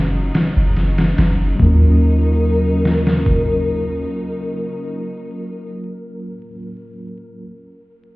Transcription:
0.00 0.31 F#1 loud
0.00 1.56 C#3 medium
0.00 1.57 F#3 medium
0.00 1.56 D#4 medium
0.35 snare loud
0.35 ride medium
0.57 1.14 F#1 loud
0.76 snare soft
0.76 ride medium
0.98 snare loud
0.98 ride medium
1.18 1.55 F#1 medium
1.18 snare loud
1.18 ride medium
1.55 6.23 F#3 medium
1.55 6.27 A#3 medium
1.60 4.06 D#2 medium
1.60 5.69 C#3 medium
1.60 5.69 F#3 medium
1.60 6.31 C#4 medium
1.60 5.69 D#4 medium
1.60 5.70 A#4 loud
1.60 kick loud
1.66 6.34 F4 medium
2.85 snare medium
3.07 snare medium
3.26 kick medium

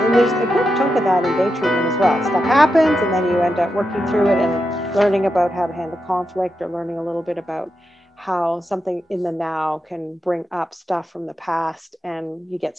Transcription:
0.00 0.12 B3 soft
0.00 0.13 G4 medium
0.12 0.40 D3 soft
0.12 0.47 A3 medium
0.12 0.48 F#4 medium
0.49 0.78 E3 soft
0.49 0.57 G4 medium
0.57 0.64 F#4 medium
0.66 1.19 B3 medium
0.66 1.23 G4 medium
0.86 1.15 D3 soft
1.23 1.53 C3 soft
1.23 1.60 C4 medium
1.23 1.62 A4 medium
1.61 1.93 B2 soft
1.61 2.00 D#4 medium
1.61 2.02 B4 medium
2.01 2.34 A2 soft
2.01 2.21 C4 medium
2.01 2.22 A4 medium
2.25 2.43 B3 soft
2.25 2.44 G4 medium
2.43 2.77 G2 soft
2.43 2.83 C4 medium
2.43 2.80 A4 medium
2.84 3.20 F#2 soft
2.84 4.20 D#4 medium
2.84 4.03 B4 medium
3.30 3.67 G2 soft
3.77 4.14 A2 soft
3.92 7.28 E2 soft
3.98 7.34 B2 soft
4.03 7.38 G3 soft
4.08 7.44 B3 soft
4.13 7.49 E4 soft
4.19 7.55 G4 soft
4.26 7.62 E5 medium

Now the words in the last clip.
And there's a good chunk of that in day treatment as well. Stuff happens, and then you end up working through it and learning about how to handle conflict or learning a little bit about how something in the now can bring up stuff from the past and you get